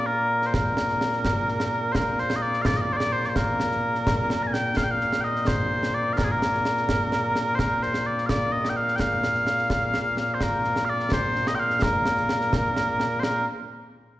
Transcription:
0.00 13.46 A#2 medium
0.00 13.46 A#3 medium
0.06 0.46 A#4 loud
0.42 snare soft
0.46 0.54 C5 medium
0.54 1.92 A#4 medium
0.54 concert bass drum medium
0.54 snare medium
0.77 snare medium
0.89 snare soft
1.01 snare medium
1.13 snare soft
1.25 concert bass drum medium
1.25 snare medium
1.49 snare soft
1.60 snare medium
1.92 2.20 A#4 medium
1.92 1.96 C5 medium
1.92 concert bass drum medium
1.92 snare medium
2.18 2.36 C5 loud
2.18 snare soft
2.30 snare medium
2.36 2.42 D#5 medium
2.42 2.62 D5 loud
2.53 snare soft
2.62 2.66 F5 loud
2.62 concert bass drum medium
2.62 snare loud
2.66 2.77 D5 loud
2.77 2.82 D#5 medium
2.82 2.93 D5 loud
2.93 2.97 C5 medium
2.93 3.12 D5 loud
3.00 snare medium
3.12 3.26 C5 loud
3.24 3.29 D5 medium
3.24 snare soft
3.29 3.36 C5 medium
3.36 4.43 A#4 medium
3.36 concert bass drum medium
3.36 snare medium
3.60 snare medium
3.71 snare soft
3.95 snare soft
4.07 concert bass drum medium
4.07 snare loud
4.30 snare medium
4.43 4.47 A#5 medium
4.47 4.53 G#5 medium
4.53 4.77 G5 loud
4.53 snare medium
4.77 4.84 F5 loud
4.77 concert bass drum medium
4.77 snare loud
4.84 4.91 G5 loud
4.91 5.21 F5 loud
5.01 snare soft
5.13 snare medium
5.21 5.47 D#5 medium
5.21 5.24 G5 medium
5.36 snare soft
5.47 5.94 C5 medium
5.47 concert bass drum medium
5.47 snare loud
5.83 snare medium
5.94 6.13 D5 loud
6.13 6.18 F5 medium
6.17 6.24 A#4 medium
6.17 concert bass drum medium
6.17 snare loud
6.24 6.32 G#4 medium
6.32 7.55 A#4 loud
6.42 snare medium
6.54 snare soft
6.65 snare medium
6.77 snare soft
6.89 concert bass drum medium
6.89 snare loud
7.12 snare medium
7.36 snare medium
7.55 7.59 C5 loud
7.55 concert bass drum medium
7.55 snare medium
7.59 7.83 A#4 loud
7.83 8.06 C5 medium
7.83 snare soft
7.94 snare medium
8.06 8.26 D5 medium
8.18 snare soft
8.26 8.52 D5 medium
8.26 8.29 F5 medium
8.26 concert bass drum soft
8.26 snare medium
8.52 8.69 D#5 loud
8.65 snare medium
8.69 8.76 G5 medium
8.76 8.96 F5 loud
8.88 snare soft
8.96 9.00 G5 loud
8.96 concert bass drum medium
8.96 snare medium
9.00 10.34 F5 loud
9.23 snare medium
9.35 snare soft
9.47 snare medium
9.59 snare soft
9.70 concert bass drum soft
9.70 snare medium
9.94 snare medium
10.17 snare medium
10.34 10.43 C5 medium
10.41 10.85 A#4 loud
10.41 concert bass drum soft
10.41 snare medium
10.64 snare soft
10.76 snare medium
10.85 10.89 F5 loud
10.89 11.13 D5 loud
11.00 snare soft
11.12 11.48 C5 loud
11.12 concert bass drum medium
11.12 snare loud
11.36 snare soft
11.47 11.55 D#5 loud
11.47 snare medium
11.55 11.59 G5 loud
11.59 11.83 F5 loud
11.70 snare soft
11.82 13.20 A#4 loud
11.82 concert bass drum medium
11.82 snare loud
12.06 snare medium
12.17 snare soft
12.29 snare medium
12.41 snare soft
12.53 concert bass drum medium
12.53 snare medium
12.76 snare medium
13.00 snare medium
13.20 13.24 C5 medium
13.20 snare loud
13.24 13.46 A#4 medium

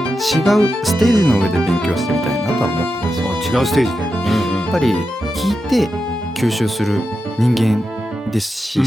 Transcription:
0.05 0.10 C3 medium
0.05 0.10 B3 medium
0.05 0.21 G4 medium
0.05 0.10 G5 medium
0.19 0.34 A4 medium
0.19 0.25 A5 medium
0.31 0.37 C3 medium
0.31 0.38 C4 medium
0.31 0.47 G4 medium
0.31 0.37 G5 loud
0.45 0.51 C3 medium
0.45 0.52 G3 soft
0.45 0.60 F4 medium
0.45 0.51 F5 medium
0.58 0.65 C3 medium
0.58 0.65 B3 medium
0.58 0.74 G4 medium
0.58 0.72 G5 loud
0.73 0.88 A4 medium
0.73 0.78 A5 medium
0.86 0.92 F2 medium
0.86 0.92 A3 medium
0.86 1.43 B4 medium
0.86 1.42 B5 loud
1.00 1.06 F2 medium
1.00 1.06 C3 medium
1.13 1.19 F2 medium
1.13 1.20 F3 medium
1.27 1.33 F2 medium
1.27 1.33 C3 medium
1.41 1.46 F2 medium
1.41 1.47 A3 medium
1.41 1.54 A4 medium
1.41 1.56 A5 medium
1.54 1.60 F2 medium
1.54 1.61 C3 medium
1.54 1.70 G4 medium
1.54 1.69 G5 medium
1.67 1.73 F2 medium
1.67 1.74 F3 medium
1.67 1.84 F4 medium
1.67 1.81 F5 medium
1.81 1.87 F2 medium
1.81 1.87 C3 medium
1.81 1.96 E4 medium
1.81 1.94 E5 medium
1.94 2.00 B2 medium
1.94 2.00 A3 medium
1.94 2.50 D4 medium
1.94 2.50 D5 loud
2.09 2.14 B2 medium
2.09 2.14 D3 medium
2.22 2.28 B2 medium
2.22 2.28 F3 soft
2.48 2.55 B2 medium
2.48 2.55 A3 medium
2.48 3.03 F4 medium
2.48 3.04 F5 medium
2.63 2.68 B2 soft
2.63 2.68 D3 soft
2.76 2.81 B2 medium
2.76 2.82 F3 medium
3.02 3.08 E2 medium
3.02 3.08 G#3 medium
3.02 3.56 B4 medium
3.02 3.58 B5 medium
3.17 3.22 E2 medium
3.17 3.23 D3 medium
3.30 3.35 E2 medium
3.30 3.36 E3 medium
3.43 3.49 E2 medium
3.43 3.50 D3 medium
3.57 3.63 E2 medium
3.57 3.63 G#3 medium
3.57 3.73 G#4 medium
3.57 3.71 G#5 medium
3.71 3.76 E2 soft
3.71 3.77 D3 soft
3.71 3.85 A4 medium
3.71 3.77 A5 medium
3.85 3.90 E2 soft
3.85 3.91 E3 medium
3.85 3.99 F4 medium
3.85 3.90 F5 medium
3.98 4.04 E2 medium
3.98 4.04 D3 medium
3.98 4.14 G#4 medium
3.98 4.11 G#5 medium
4.12 4.18 F2 medium
4.12 4.18 A3 medium
4.12 4.68 F4 medium
4.12 4.68 F5 medium
4.25 4.30 F2 medium
4.25 4.31 C3 soft
4.39 4.44 F2 medium
4.39 4.45 F3 soft
4.66 4.72 F2 medium
4.66 4.72 A3 medium
4.66 4.95 A4 medium
4.66 4.96 A5 medium
4.80 4.86 F2 soft
4.80 4.86 C3 soft
4.94 5.00 F2 soft
4.94 5.00 F3 medium
4.94 5.09 B4 medium
4.94 5.10 B5 medium
5.08 5.22 C5 medium
5.08 5.21 C6 medium
5.21 5.27 D2 medium
5.21 5.28 A#3 medium
5.21 5.36 D5 medium
5.21 5.37 D6 medium
5.36 5.41 D2 soft
5.36 5.42 D3 soft
5.36 5.52 C5 medium
5.36 5.51 C6 medium
5.50 5.55 D2 soft
5.50 5.55 F3 soft
5.50 5.65 A#4 medium
5.50 5.63 A#5 medium
5.64 5.70 D2 soft
5.64 5.69 D3 soft
5.64 5.77 A4 medium
5.64 5.78 A5 medium
5.78 5.84 E2 soft
5.78 5.84 D4 medium
5.78 6.35 G#4 medium
5.78 6.38 G#5 medium
5.92 5.98 E2 soft
5.92 5.98 G#3 soft
6.07 6.13 E2 soft
6.07 6.13 B3 soft
6.21 6.28 E2 soft
6.21 6.27 G#3 soft
6.36 6.43 A2 soft
6.36 6.42 C4 medium
6.36 8.08 A4 medium
6.36 8.11 A5 medium
6.51 6.58 A2 soft
6.51 6.57 E3 soft
6.66 6.73 A2 soft
6.66 6.72 A3 soft
6.95 7.02 A2 medium
6.95 7.03 C4 soft
7.11 7.17 A2 soft
7.25 7.32 A2 soft
7.25 7.33 D4 soft
7.53 7.60 A2 medium
7.53 7.82 C4 soft
7.69 7.74 A2 soft
7.83 7.89 A2 soft
7.83 8.13 E4 medium
7.97 8.03 A2 soft
8.11 8.17 A2 soft
8.11 8.36 D4 soft
8.26 8.32 A2 soft

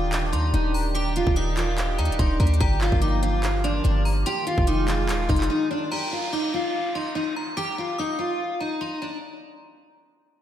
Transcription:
0.00 0.35 D#1 loud
0.00 2.57 D#3 medium
0.00 2.57 D4 medium
0.00 0.30 F4 medium
0.00 4.22 G4 medium
0.00 0.29 D6 medium
0.12 clap loud
0.12 closed hi-hat medium
0.33 0.53 D#2 loud
0.33 0.50 D#4 medium
0.33 0.72 C6 medium
0.33 closed hi-hat medium
0.54 1.24 D#1 loud
0.54 0.71 D#4 medium
0.54 closed hi-hat medium
0.74 0.94 A#5 medium
0.74 open hi-hat medium
0.95 1.12 G4 loud
0.95 1.34 D6 loud
0.95 closed hi-hat medium
1.16 1.34 F4 medium
1.16 closed hi-hat medium
1.27 2.00 D#1 loud
1.27 kick loud
1.36 1.54 D#4 medium
1.36 1.95 D#6 medium
1.36 closed hi-hat medium
1.57 1.96 F4 medium
1.57 clap loud
1.57 closed hi-hat medium
1.78 clap loud
1.78 closed hi-hat medium
1.98 2.11 D#2 loud
1.98 2.16 D#4 medium
1.98 2.18 A#5 medium
1.98 closed hi-hat medium
2.05 closed hi-hat medium
2.09 2.19 D#1 loud
2.09 closed hi-hat medium
2.19 2.39 D#1 loud
2.19 2.37 D#4 medium
2.19 2.39 C6 medium
2.19 kick loud
2.19 closed hi-hat medium
2.40 2.60 D#2 loud
2.40 2.57 D4 medium
2.40 2.60 A#5 medium
2.40 kick medium
2.40 closed hi-hat medium
2.47 closed hi-hat medium
2.54 closed hi-hat medium
2.60 2.91 G1 loud
2.60 4.24 F3 medium
2.60 4.24 A#3 medium
2.60 2.78 G4 loud
2.60 2.99 A#5 loud
2.60 kick loud
2.60 closed hi-hat medium
2.81 2.99 F4 medium
2.81 clap medium
2.92 3.81 G1 loud
2.92 kick loud
3.01 3.19 D#4 medium
3.01 3.60 D6 medium
3.01 closed hi-hat medium
3.23 3.62 F4 medium
3.23 closed hi-hat medium
3.43 clap loud
3.43 closed hi-hat medium
3.64 3.82 D4 medium
3.64 4.03 C6 medium
3.64 closed hi-hat medium
3.84 4.24 G1 loud
3.84 4.02 D4 medium
3.84 closed hi-hat medium
4.05 4.25 A#5 medium
4.05 open hi-hat medium
4.26 5.90 D#3 medium
4.26 5.90 G#3 medium
4.26 5.90 F4 medium
4.26 4.44 G4 loud
4.26 4.65 C6 loud
4.26 closed hi-hat medium
4.47 4.64 F4 medium
4.47 closed hi-hat medium
4.58 5.10 F1 loud
4.58 kick loud
4.67 4.85 D#4 medium
4.67 5.26 D6 medium
4.67 closed hi-hat medium
4.88 5.27 F4 medium
4.88 clap loud
4.88 closed hi-hat medium
5.09 5.29 D#1 loud
5.09 clap loud
5.09 closed hi-hat medium
5.29 5.49 F1 loud
5.29 5.46 D#4 medium
5.29 5.88 C6 medium
5.29 kick loud
5.29 closed hi-hat soft
5.36 closed hi-hat medium
5.41 clap medium
5.41 closed hi-hat medium
5.50 5.67 D#4 medium
5.71 5.88 D4 medium
5.92 6.09 G4 loud
5.92 6.30 A#5 loud
5.92 downlifter medium
6.12 6.30 F4 medium
6.33 6.50 D#4 medium
6.33 6.91 D6 medium
6.54 6.93 F4 medium
6.95 7.12 D#4 medium
6.95 7.34 C6 medium
7.15 7.33 D#4 medium
7.36 7.56 A#5 medium
7.57 7.74 G4 loud
7.57 7.96 D6 loud
7.78 7.95 F4 medium
7.98 8.16 D#4 medium
7.98 8.57 D#6 medium
8.19 8.58 F4 medium
8.60 8.78 D#4 medium
8.60 8.80 A#5 medium
8.81 8.98 D#4 medium
8.81 9.01 C6 medium
9.02 9.19 D4 medium
9.02 9.21 A#5 medium

